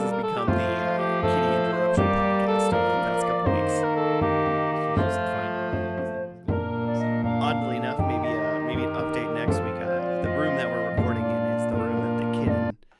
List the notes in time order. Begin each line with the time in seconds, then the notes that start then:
Already playing: G3 A#3 D5
0.00 A4
0.12 A#4
0.23 A4
0.37 G4
0.47 F3 A3 F4 C5, frame drum
0.98 G4
1.22 A3 A4 C5, frame drum
1.48 frame drum
1.72 C5
1.97 G3 A#3 G4 D5, frame drum
2.48 A4
2.71 F3 A#3 A#4 D5, frame drum
2.96 frame drum
3.22 D5
3.46 D#3 A#3 C5 D#5, frame drum
3.84 A#4
3.96 A4
4.21 A#3 G4 D#5, frame drum
4.46 frame drum
4.73 G4
4.97 F3 A3 F4 C5, frame drum
5.73 frame drum
5.98 frame drum
6.48 A#2 D4 A#4, frame drum
6.87 D5
6.99 D#5
7.24 D4 A#4 F5, frame drum
7.49 frame drum
7.62 A4
7.99 D#3 D#4 G4 G5, frame drum
8.24 D#5
8.73 D#4 G4 A#4, frame drum
8.98 frame drum
9.48 F3 C4 F4 A4, frame drum
9.86 C5
9.99 D5
10.23 D#5, frame drum
10.48 frame drum
10.97 A#2 D4 F4 F5, frame drum
11.22 D5
11.71 D4 F4 A#4, frame drum
11.79 A4
11.86 A#4
11.97 frame drum
12.46 D4 F4 D#5, frame drum
12.50 D5